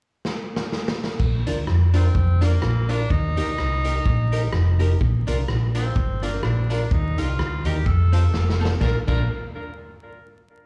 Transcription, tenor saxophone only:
1.96 2.46 C4 medium
2.44 2.92 A#3 medium
2.90 3.12 D4 loud
3.11 4.80 D#4 loud
5.77 6.20 C4 medium
6.24 6.43 A#3 medium
6.44 6.94 D4 medium
6.93 7.20 D#4 loud
7.19 7.68 F4 loud
7.66 7.88 G4 medium
7.87 8.61 A4 loud
8.81 8.96 A#4 medium
9.08 9.27 A#4 medium

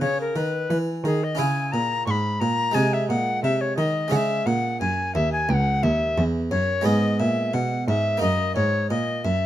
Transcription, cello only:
0.01 0.33 C#3 medium
0.36 0.68 D#3 soft
0.70 1.02 E3 medium
1.04 1.36 D#3 medium
1.39 1.71 C#3 medium
1.74 2.05 A#2 medium
2.07 2.39 G#2 medium
2.41 2.73 A#2 medium
2.75 3.07 C3 medium
3.09 3.41 A#2 medium
3.43 3.76 C3 medium
3.78 4.10 D#3 medium
4.12 4.44 C#3 medium
4.46 4.79 A#2 medium
4.81 5.13 F#2 medium
5.15 5.47 D#2 medium
5.50 5.81 C#2 medium
5.84 6.15 D#2 medium
6.18 6.50 E2 medium
6.51 6.84 F#2 medium
6.86 7.18 G#2 medium
7.20 7.52 A#2 medium
7.54 7.86 B2 medium
7.88 8.20 G#2 medium
8.22 8.54 F#2 medium
8.57 8.88 G#2 medium
8.91 9.22 A#2 medium
9.25 9.46 F#2 medium

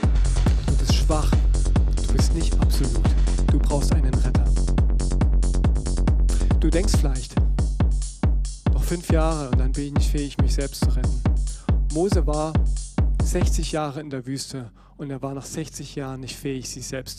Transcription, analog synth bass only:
0.14 0.23 F#1 medium
0.25 0.34 F#1 loud
0.36 0.44 F#1 loud
0.57 0.66 G#1 medium
0.68 0.77 F#1 loud
0.79 0.88 F#1 medium
1.01 1.09 F#1 medium
1.11 1.20 F#1 loud
1.22 1.31 F#1 medium
1.44 1.52 F#1 medium
1.54 1.63 F#1 loud
1.65 1.74 F#1 medium
1.87 1.95 F#1 medium
1.97 2.06 F#1 loud
2.08 2.17 F#1 medium
2.30 2.39 G#1 medium
2.40 2.50 F#1 loud
2.52 2.60 F#1 medium
2.73 2.82 F#1 medium
2.84 2.93 F#1 loud
2.95 3.03 F#1 medium
3.16 3.25 F#1 medium
3.27 3.36 F#1 loud
3.38 3.46 F#1 medium
3.60 3.68 F#1 medium
3.70 3.79 F#1 loud
3.81 3.90 F#1 medium
4.03 4.11 G#1 medium
4.13 4.22 F#1 loud
4.24 4.33 F#1 medium
4.46 4.54 F#1 medium
4.56 4.65 F#1 loud
4.68 4.76 F#1 medium
4.89 4.98 F#1 medium
5.00 5.09 F#1 loud
5.11 5.19 F#1 medium
5.32 5.41 F#1 medium
5.43 5.52 F#1 loud
5.54 5.62 F#1 medium
5.76 5.84 G#1 medium
5.86 5.95 F#1 loud
5.97 6.06 F#1 medium
6.19 6.27 F#1 medium
6.29 6.38 F#1 loud
6.40 6.49 F#1 medium
6.62 6.70 F#1 medium
6.72 6.81 F#1 loud
6.83 6.92 F#1 medium

